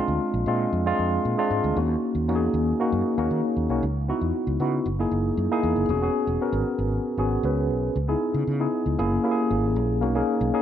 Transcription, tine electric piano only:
Already playing: G#3 C4 D4 F4
0.47 G#3 C4 D4 F4
0.86 G#3 C4 D4 F4
1.38 G#3 C4 D4 F4
1.76 A#3 C#4 D#4 F#4
2.28 A#3 C#4 D#4 F#4
2.35 G#4
2.80 A#3 C#4 D#4 F#4
3.18 A#3 C#4 D#4 F#4
3.70 A#3 C#4 D#4 F#4
4.08 B3 D#4 E4 F#4
4.60 B3 D#4 E4 F#4
4.99 A#3 D#4 E4 G#4
5.51 A#3 D#4 E4 G#4
5.89 B3 C#4 F#4 G#4
6.02 B3 C#4 F#4 G#4
6.41 B3 C#4 F#4 A#4
7.18 B3 C#4 F#4 G#4
7.44 B3 C#4 F#4 B4
8.08 B3 D#4 E4 G#4
8.60 B3 D#4 E4 G#4
8.98 A#3 C#4 E4 G#4
9.24 A#3 C#4 E4 G4
9.31 G#4
10.01 A#3 C#4 D#4 F#4
10.15 A#3 C#4 D#4 G#4
10.54 A#3 C#4 D#4 G#4

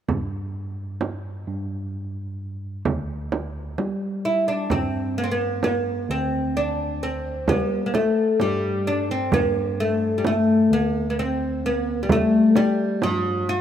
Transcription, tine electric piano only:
0.08 G2
1.47 G2
2.86 D2
3.78 G3
4.71 G2
6.09 D2
7.48 G3
8.40 G2
9.31 G2
10.71 D2
12.10 G3
13.02 G2

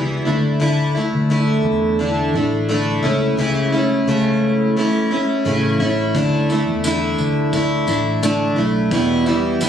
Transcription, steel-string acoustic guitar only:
Already playing: E2 B2 E3 G3 B3 E4
0.25 A3 D4 E4
0.60 D3 A3 D4 E4
0.95 A3 D4 E4
1.30 D3 A3 D4 E4
1.99 D3 A3 D4 E4
2.34 A3 D4 E4
2.69 D3 A3 D4 E4
3.03 A3 C#4 E4
3.37 C#3 E3 A3 C#4 E4
3.72 A3 C#4 E4
4.07 C#3 E3 A3 C#4 E4
4.77 E3 A3 C#4 E4
5.11 A3 C#4 E4
5.45 C#3 E3 A3 C#4 E4
5.80 A3 C#4 E4
6.15 D3 A3 D4 E4
6.50 A3 D4 E4
6.84 D3 A3 D4 E4
7.53 D3 A3 D4 E4
7.87 A3 D4 E4
8.23 D3 A3 D4 E4
8.56 A3 D4 E4
8.91 E2 B2 E3 G3 B3 E4
9.26 E3 G3 B3 E4
9.60 E2 B2 E3 G3 B3 E4

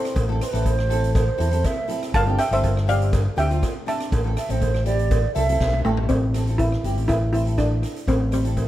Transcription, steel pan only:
Already playing: A4 C5
2.14 F5 A5
2.39 E5 G5
2.53 C5 E5
2.89 D5 F5
3.38 E5 G5
3.88 E5 A5
5.85 A3
6.09 C4
6.58 E4
7.08 E4
7.33 E4
7.58 D4
8.09 C4
8.33 C4

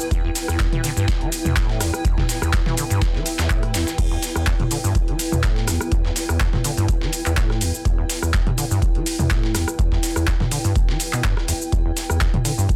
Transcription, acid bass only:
0.11 E2
0.24 E2
0.48 E2
0.59 E2
0.73 E3
0.84 D3
0.97 G2
1.08 E1
1.21 E3
1.45 E2
1.56 A2
1.81 E2
2.05 E2
2.18 E2
2.42 E2
2.53 E2
2.66 E3
2.77 D3
2.90 G2
3.02 E1
3.15 E3
3.39 E2
3.50 A2
3.74 E2
3.98 E2
4.11 E2
4.36 E2
4.47 E2
4.60 G2
4.71 D3
4.84 G2
4.95 E1
5.08 E3
5.32 E2
5.43 A2
5.68 E2
5.92 E2
6.05 E2
6.29 E2
6.53 G2
6.64 D3
6.77 G2
6.89 E1
7.02 E3
7.26 E2
7.37 A2
7.61 E2
7.85 E2
7.98 E2
8.22 E2
8.47 G2
8.58 D3
8.71 G2
8.82 E1
8.95 E3
9.19 E2
9.30 A2
9.55 E2
9.79 E2
9.92 E2
10.16 E2
10.40 G2
10.52 D3
10.65 G2
10.76 E1
10.89 E3
11.13 B2
11.24 G2
11.48 E2
11.72 E2
11.85 E2
12.10 E2
12.21 E2
12.34 G2
12.45 D3
12.58 G2
12.69 E1

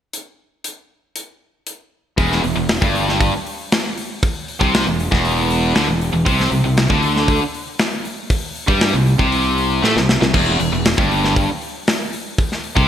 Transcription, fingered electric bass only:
2.18 E1
2.44 E1
2.57 E1
2.82 G1
4.61 C2
4.87 E1
5.12 E1
5.76 D2
5.88 E1
6.14 E1
6.26 C2
6.51 C2
6.64 C2
6.90 D2
8.68 G2
8.94 C2
9.20 C2
9.83 A2
9.96 C2
10.22 C2
10.34 E1
10.60 E1
10.73 E1
10.98 G1
12.77 C2

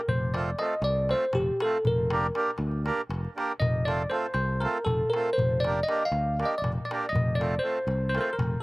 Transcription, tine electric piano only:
0.09 C5
0.34 D5
0.59 D#5
0.84 D5
1.11 C5
1.35 G4
1.62 A4
1.87 A#4
3.60 D#5
3.85 D5
4.10 C5
4.34 C5
4.60 A#4
4.85 A4
5.10 A#4
5.33 C5
5.60 D5
5.83 D#5
6.05 F5
6.45 D#5
6.58 D5
6.85 D5
7.09 D#5
7.35 D5
7.59 C5
8.09 C5
8.18 A#4 C5
8.33 A#4

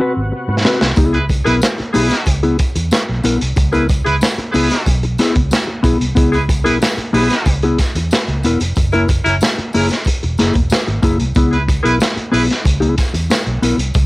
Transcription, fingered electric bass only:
0.17 G#1
0.48 G#2
0.81 C2
0.97 C#2
1.46 B1
1.80 muted fingered electric bass stroke
1.96 B1
2.27 C#2
2.76 E2
3.09 B1
3.25 B1
3.42 C2
3.57 C#2
4.06 C#2
4.38 muted fingered electric bass stroke
4.54 C#2
4.86 B1
5.36 C#2
5.84 B1
6.00 C2
6.17 C#2
6.65 B1
6.98 muted fingered electric bass stroke
7.14 B1
7.46 C#2
7.95 E2
8.28 C#2
8.44 E1
8.61 F1
8.76 F#1
9.25 F#1
9.58 muted fingered electric bass stroke
9.75 F#1
10.24 E1
10.41 F#1
10.55 E1
10.88 G#1
11.03 F#1
11.20 C2
11.36 C#2
11.85 B1
12.17 muted fingered electric bass stroke
12.33 B1
12.65 C#2
13.14 E2
13.47 B1
13.62 B1
13.77 C2
13.95 C#2

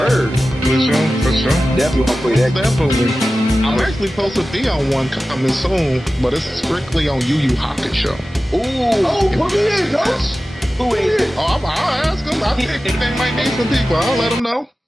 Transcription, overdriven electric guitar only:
0.08 C3
0.35 C3
0.63 C4
0.91 A3
1.49 C3
1.77 C3
2.35 C3
2.64 C3
2.91 C4
3.21 A3
12.88 D2
13.16 A2
13.44 A3
13.72 C3
14.01 E4
14.29 C5

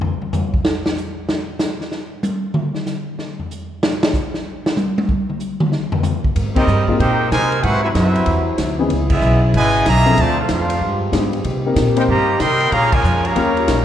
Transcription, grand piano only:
6.55 G#3 A#3 C4 D#4 G4
6.88 G#3 A#3 C4 D#4 F4
8.79 E3 B3 C#4 D#4 G#4
10.05 F3 C4 D4 E4 A4
11.12 G3 B3 D4 F4 G#4
11.66 A#3 C4 D#4 G4 A#4
11.96 A#3 C4 D#4 G4 C5
13.36 A#3 C#4 F4 G4 C#5

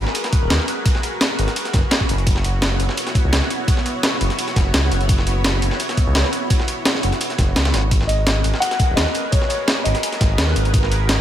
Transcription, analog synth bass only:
0.42 D#1
0.50 D#2
1.39 G#1
1.74 F#1
2.09 F#1
2.80 F#1
3.24 C#2
3.33 C#2
4.21 F#1
4.56 F#1
4.74 C#2
4.91 F#1
5.62 F#1
6.06 C#2
6.15 C#2
7.03 F#1
7.38 F#1
7.56 C#2
7.74 G#1
8.44 G#1
8.89 D#1
8.97 D#2
9.85 G#1
10.21 G#1
10.38 D#2
10.56 G#1

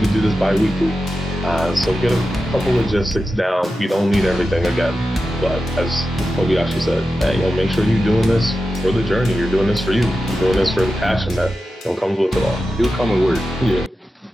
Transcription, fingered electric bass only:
Already playing: F#1
1.83 B0
2.35 D1
2.60 B0
2.86 B0
4.14 B0
4.39 B0
4.65 B1
5.17 E1
7.22 F#1
10.02 B0
10.53 D1
10.78 B0
11.04 B0
12.33 B0
12.59 B0
12.84 B1
13.36 E1

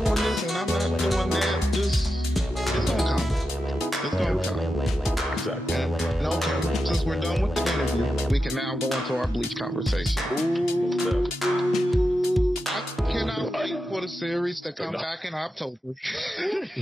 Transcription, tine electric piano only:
0.06 B3 D#4 E4 G#4
1.30 B3 D#4 E4 G#4
2.98 B3 D#4 E4 G#4
3.81 B3 D#4 E4 G#4
5.06 B3 D#4 E4 G#4
6.31 B3 D#4 E4 G#4
7.56 B3 D#4 E4 G#4
12.98 B3 D#4 E4 G#4

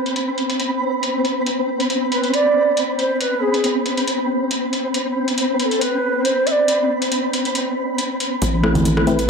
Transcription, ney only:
2.12 B4
2.34 D5
2.99 C5
3.16 C5
3.21 B4
3.42 G#4
5.60 B4
5.64 A4
5.81 B4
6.25 C5
6.47 E5
6.51 D5
9.07 B4

